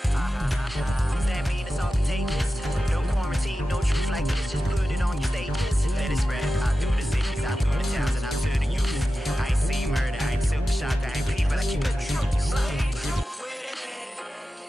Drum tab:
HH |xx-xx--xx--xxx-x|xx-xx--xx--xxx-x|xx-xx--xx--xxx-x|xx-xxx-xx--xxx-x|
CP |----x-------x---|----x-x-----x---|----x-------x---|----x-x-----x---|
BD |o---o---o-o-o---|o---o---o-o-o---|o---o---o-o-o---|o---o---o-o-o---|

HH |xxoxx-oxx-oxxxox|xxoxx-oxx-oxxxox|xxoxx-oxx-oxxxox|
CP |----x-------x---|----x-x-----x---|----x-------x---|
BD |o---o---o-o-o---|o---o---o-o-o---|o---o---o-o-o---|